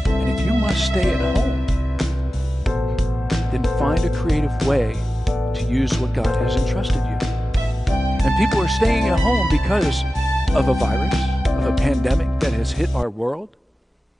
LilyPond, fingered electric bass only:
\new Staff \with { instrumentName = "Fingered electric bass" } { \clef bass \time 4/4 \key c \major \tempo 4 = 92 c,8 c,8 c,8 c,8 c,8 c,8 c,8 c,8 | a,,8 a,,8 a,,8 a,,8 a,,8 a,,8 a,,8 a,,8 | a,,8 a,,8 a,,8 a,,8 a,,8 a,,8 a,,8 a,,8 | c,8 c,8 c,8 c,8 c,8 c,8 c,8 c,8 |
c,8 c,8 c,8 c,8 c,8 c,8 c,8 c,8 | }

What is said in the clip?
and if you must stay at home, then find a creative way to use what God has entrusted you. And people are staying at home because of a virus, of a pandemic that has hit our world,